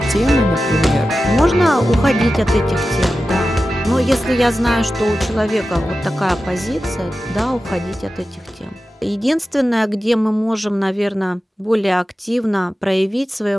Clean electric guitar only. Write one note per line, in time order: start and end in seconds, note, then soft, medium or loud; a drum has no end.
0.00 0.17 C4 medium
0.00 0.14 G4 medium
0.00 0.13 A4 loud
0.00 0.13 E5 medium
0.14 muted clean electric guitar stroke soft
0.27 0.44 C4 medium
0.27 0.41 G4 medium
0.27 0.40 A4 loud
0.27 0.40 E5 medium
0.41 muted clean electric guitar stroke medium
0.54 0.68 C4 medium
0.54 0.68 G4 medium
0.54 0.67 A4 medium
0.54 0.67 E5 medium
0.68 0.81 C4 medium
0.68 0.82 G4 medium
0.68 0.81 A4 medium
0.68 0.82 E5 medium
0.96 muted clean electric guitar stroke soft
1.09 1.24 C4 medium
1.09 1.24 G4 medium
1.09 1.23 A4 medium
1.09 1.22 E5 medium
1.24 1.37 C4 medium
1.24 1.37 G4 medium
1.24 1.37 A4 medium
1.24 1.37 E5 medium
1.37 muted clean electric guitar stroke soft
1.51 1.64 A#3 medium
1.51 1.64 F4 medium
1.51 1.64 A4 medium
1.51 1.64 D5 medium
1.65 muted clean electric guitar stroke soft
1.78 muted clean electric guitar stroke soft
1.91 muted clean electric guitar stroke soft
2.05 2.17 A#3 medium
2.05 2.18 F4 medium
2.05 2.18 A4 medium
2.05 2.18 D5 medium
2.19 2.32 A#3 medium
2.19 2.32 F4 medium
2.19 2.32 A4 medium
2.19 2.32 D5 medium
2.33 muted clean electric guitar stroke medium
2.46 2.63 A#3 medium
2.46 2.60 F4 medium
2.46 2.60 A4 medium
2.46 2.59 D5 medium
2.60 muted clean electric guitar stroke soft
2.74 2.87 A#3 medium
2.74 2.87 F4 medium
2.74 2.87 A4 medium
2.74 2.87 D5 medium
2.88 3.02 A#3 medium
2.88 3.01 F4 medium
2.88 3.01 A4 medium
2.88 3.01 D5 medium
3.15 muted clean electric guitar stroke soft
3.29 3.44 C4 medium
3.29 3.44 G4 loud
3.29 3.43 A4 medium
3.29 3.43 E5 medium
3.44 3.56 C4 medium
3.44 3.56 G4 medium
3.44 3.56 A4 medium
3.44 3.56 E5 medium
3.57 muted clean electric guitar stroke soft
3.69 3.82 C4 medium
3.69 3.83 G4 medium
3.69 3.83 A4 medium
3.69 3.83 E5 loud
3.83 muted clean electric guitar stroke soft
3.98 muted clean electric guitar stroke soft
4.12 muted clean electric guitar stroke soft
4.24 4.37 C4 medium
4.24 4.38 G4 medium
4.24 4.38 A4 medium
4.24 4.38 E5 medium
4.38 4.51 C4 medium
4.38 4.52 G4 medium
4.38 4.52 A4 medium
4.38 4.51 E5 medium
4.52 muted clean electric guitar stroke soft
4.65 4.86 C4 medium
4.65 4.80 G4 medium
4.65 4.79 A4 medium
4.65 4.79 E5 medium
4.80 muted clean electric guitar stroke soft
4.94 5.06 C4 medium
4.94 5.06 G4 medium
4.94 5.07 A4 medium
4.94 5.06 E5 medium
5.07 5.20 C4 medium
5.07 5.20 G4 medium
5.07 5.20 A4 medium
5.07 5.20 E5 medium
5.21 muted clean electric guitar stroke medium
5.35 muted clean electric guitar stroke soft
5.47 5.61 C4 medium
5.47 5.61 G4 medium
5.47 5.61 A4 loud
5.47 5.60 E5 medium
5.61 5.75 C4 soft
5.61 5.74 G4 soft
5.61 5.74 A4 medium
5.61 5.74 E5 medium
5.75 muted clean electric guitar stroke soft
5.89 6.02 D4 medium
5.89 6.02 G4 medium
5.89 6.02 C5 medium
5.89 6.02 E5 loud
6.03 muted clean electric guitar stroke soft
6.17 muted clean electric guitar stroke soft
6.31 muted clean electric guitar stroke soft
6.43 6.56 D4 medium
6.43 6.56 G4 medium
6.43 6.57 C5 medium
6.43 6.57 E5 medium
6.57 6.69 D4 medium
6.57 6.70 G4 medium
6.57 6.70 C5 medium
6.57 6.70 E5 medium
6.71 muted clean electric guitar stroke soft
6.83 6.99 A#3 medium
6.83 6.97 F4 medium
6.83 6.96 A4 medium
6.83 6.95 D5 medium
6.97 muted clean electric guitar stroke medium
7.11 7.24 A#3 medium
7.11 7.24 F4 medium
7.11 7.24 A4 medium
7.11 7.24 D5 medium
7.25 7.37 A#3 medium
7.25 7.38 F4 medium
7.25 7.38 A4 medium
7.25 7.38 D5 medium
7.38 muted clean electric guitar stroke soft
7.52 muted clean electric guitar stroke medium
7.65 7.79 C4 medium
7.65 7.78 G4 medium
7.65 7.78 A4 medium
7.65 7.77 E5 medium
7.79 7.92 C4 medium
7.79 7.92 G4 medium
7.79 7.92 A4 medium
7.79 7.92 E5 medium
7.93 muted clean electric guitar stroke soft
8.06 8.19 C4 medium
8.06 8.20 G4 medium
8.06 8.20 A4 medium
8.06 8.20 E5 medium
8.21 muted clean electric guitar stroke soft
8.34 muted clean electric guitar stroke soft
8.47 muted clean electric guitar stroke soft
8.61 8.73 C4 medium
8.61 8.74 G4 medium
8.61 8.74 A4 medium
8.61 8.74 E5 medium
8.75 8.87 C4 medium
8.75 8.87 G4 medium
8.75 8.87 A4 medium
8.75 8.86 E5 medium
8.87 muted clean electric guitar stroke medium
9.01 9.17 E4 medium
9.01 9.14 G4 medium
9.01 9.14 C5 medium
9.01 9.13 E5 loud
9.14 muted clean electric guitar stroke medium
9.28 9.41 E4 medium
9.28 9.41 G4 medium
9.28 9.41 C5 medium
9.28 9.40 E5 medium
9.42 9.54 E4 medium
9.42 9.54 G4 medium
9.42 9.54 C5 medium
9.42 9.55 E5 medium
9.55 muted clean electric guitar stroke soft
9.68 muted clean electric guitar stroke soft
9.82 9.96 E4 medium
9.82 9.95 G4 medium
9.82 9.95 C5 medium
9.82 9.95 E5 medium
9.96 10.09 E4 soft
9.96 10.09 G4 medium
9.96 10.09 C5 medium
9.96 10.09 E5 medium
10.10 muted clean electric guitar stroke soft
10.23 10.36 D4 medium
10.23 10.37 G4 medium
10.23 10.36 C5 medium
10.23 10.37 E5 medium
10.37 muted clean electric guitar stroke soft
10.51 muted clean electric guitar stroke soft
10.64 muted clean electric guitar stroke soft
10.78 10.91 D4 medium
10.78 10.91 G4 medium
10.78 10.92 C5 medium
10.78 10.92 E5 medium
10.92 11.05 D4 medium
10.92 11.05 G4 medium
10.92 11.05 C5 medium
10.92 11.05 E5 medium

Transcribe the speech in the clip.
темы, например. Можно уходить от этих тем, да. Но если я знаю, что у человека вот такая позиция, да, уходить от этих тем. Единственное, где мы можем, наверное, более активно проявить свое